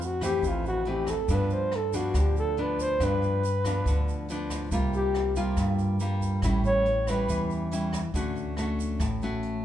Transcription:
Already playing: F2
0.02 F#4, shaker
0.21 E3 A3 C4 G4, kick, cross-stick, closed hi-hat, shaker
0.42 A1 F2, kick, closed hi-hat, shaker
0.48 F4
0.63 closed hi-hat, shaker
0.68 F#4
0.85 E3 A3 C4, closed hi-hat
0.90 G4
1.07 A4, kick, cross-stick, closed hi-hat, shaker
1.28 G2 F3 B3 D4, kick, closed hi-hat, shaker
1.34 B4
1.50 C5, closed hi-hat, shaker
1.72 cross-stick, closed hi-hat
1.76 A4
1.93 F3 B3 D4 F#4, kick, closed hi-hat, shaker
2.14 D2 D3, kick, cross-stick, closed hi-hat, shaker
2.19 G4
2.35 A4, closed hi-hat, shaker
2.57 F3 B3 D4, closed hi-hat
2.61 B4
2.78 C5, kick, closed hi-hat, shaker
3.00 G2 F3 B3 D4, kick, cross-stick, closed hi-hat, shaker
3.04 B4
3.22 closed hi-hat, shaker
3.43 closed hi-hat, shaker
3.64 F3 B3 D4, kick, cross-stick, closed hi-hat, shaker
3.85 D2 D3, kick, closed hi-hat, shaker
4.07 closed hi-hat, shaker
4.28 F3 B3 D4, closed hi-hat, shaker
4.50 kick, cross-stick, closed hi-hat, shaker
4.71 C2 C3 G3 A#3 F4, kick, closed hi-hat, shaker
4.93 G4, closed hi-hat, shaker
5.14 cross-stick, closed hi-hat
5.35 G3 A#3 F4, kick, closed hi-hat, shaker
5.57 G2, kick, cross-stick, closed hi-hat, shaker
5.78 closed hi-hat, shaker
5.99 G3 A#3 F4, closed hi-hat, shaker
6.21 kick, closed hi-hat, shaker
6.42 A1 A2 G3 C#4 E4, kick, cross-stick, closed hi-hat, shaker
6.63 C#5, closed hi-hat, shaker
6.85 closed hi-hat
7.07 G3 C#4 E4 B4, kick, cross-stick, closed hi-hat, shaker
7.28 E2 E3, kick, closed hi-hat, shaker
7.50 closed hi-hat, shaker
7.71 G3 C#4 E4, closed hi-hat, shaker
7.93 kick, cross-stick, closed hi-hat, shaker
8.14 D2 D3 A3 C#4 F#4, kick, closed hi-hat, shaker
8.35 closed hi-hat, shaker
8.57 A3 C#4 F#4, cross-stick, closed hi-hat, shaker
8.78 kick, closed hi-hat, shaker
9.00 A1 A2, kick, cross-stick, closed hi-hat, shaker
9.21 A3 C#4 F#4, closed hi-hat, shaker
9.43 closed hi-hat

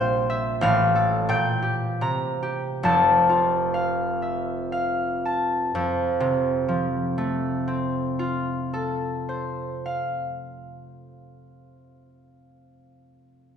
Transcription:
Already playing: A#1 A#2 G4 E5 F5 G5
0.00 C5
0.30 E5
0.61 A1 A2 F5
0.95 A4
1.29 A#2 G5
1.62 G4
2.01 C3 A#5
2.43 G4
2.83 F1 F2 A5
3.29 F4
3.74 F5
4.22 E5
4.72 F5
5.25 A5
5.75 F2
6.20 C3
6.68 F3
7.18 A3
7.68 C4
8.19 F4
8.74 A4
9.29 C5
9.86 F5

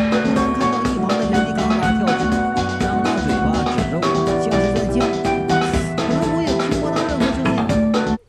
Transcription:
Already playing: D2
0.11 A3 D4 F#4 B4, cross-stick, closed hi-hat, shaker
0.24 D2 A3 D4 A4, closed hi-hat, shaker
0.36 A3 D4 F#4 C#5, kick, closed hi-hat, shaker
0.48 shaker
0.60 A1 A3 D4 F#4 C#5, closed hi-hat, shaker
0.72 closed hi-hat
0.85 kick, closed hi-hat, shaker
0.97 A3 D4 F#4
1.09 A3 D4 F#4 D5, cross-stick, closed hi-hat, shaker
1.21 D2, closed hi-hat, shaker
1.33 A3 D4 F#4 F#5, kick, closed hi-hat, shaker
1.47 D2
1.58 D2 A3 D4 F#4 E5, closed hi-hat, shaker
1.70 cross-stick, closed hi-hat
1.82 D2 F#5, kick, closed hi-hat, shaker
2.07 B3 D4 F#4 F#5, cross-stick, closed hi-hat, shaker
2.15 F#5
2.19 D2 B3 D4 F#4 F#5, closed hi-hat, shaker
2.30 B3 D4 F#4 F#5, kick, closed hi-hat, shaker
2.37 F#5
2.44 F#5, shaker
2.52 B3 D4 F#4 F#5, shaker
2.56 F#2 F#5, closed hi-hat
2.68 F#5, closed hi-hat
2.76 F#5
2.80 F#5, kick, closed hi-hat, shaker
2.90 B3 D4 F#4 F#5
2.99 F#5
3.04 B3 D4 E4 F#5, cross-stick, closed hi-hat, shaker
3.14 D2 F#5, closed hi-hat, shaker
3.21 F#5
3.28 B3 D4 F#4 F#5, kick, closed hi-hat, shaker
3.37 D2 F#5
3.53 D#2 B3 D4 F#4, closed hi-hat, shaker
3.66 cross-stick, closed hi-hat
3.78 E2 E5, kick, closed hi-hat, shaker
4.02 B3 E4 G4 C#5, cross-stick, closed hi-hat, shaker
4.14 E2 B3 E4 G4, closed hi-hat, shaker
4.26 B3 E4 G4 D5, kick, closed hi-hat, shaker
4.51 B1 B3 E4 G4 D5, closed hi-hat, shaker
4.63 closed hi-hat
4.76 kick, closed hi-hat, shaker
4.88 B3 E4 G4
5.00 B3 E4 G4 E5, cross-stick, closed hi-hat, shaker
5.12 E2, closed hi-hat, shaker
5.24 B3 E4 G4 G5, kick, closed hi-hat, shaker
5.37 E2
5.48 E2 B3 E4 G4 F#5, closed hi-hat, shaker
5.61 cross-stick, closed hi-hat
5.73 E2 E5, kick, closed hi-hat, shaker
5.97 C4 E4 A4 E5, cross-stick, closed hi-hat, shaker
6.08 E2 C4 E4 A4 E5, closed hi-hat, shaker
6.15 E5
6.21 C4 E4 A4 E5, kick, closed hi-hat, shaker
6.30 E5, shaker
6.38 E5
6.45 E2 C4 E4 G4 E5, closed hi-hat, shaker
6.52 E5
6.59 E5, cross-stick, closed hi-hat
6.67 E5
6.71 E5, kick, closed hi-hat, shaker
6.83 C4 E4 A4 E5, shaker
6.90 E5
6.96 C4 E4 A4, cross-stick, closed hi-hat, shaker
7.05 E2 E5, closed hi-hat
7.13 E5
7.19 C4 E4 A4 E5, kick, snare, shaker
7.29 E2 E5
7.44 A1 C4 E4 A4, mid tom, shaker
7.57 floor tom, shaker
7.69 D2 D5, kick, closed hi-hat, shaker
7.94 D4 F#4 A4 B4, cross-stick, closed hi-hat, shaker
8.05 D2 D4 F#4 A4, closed hi-hat

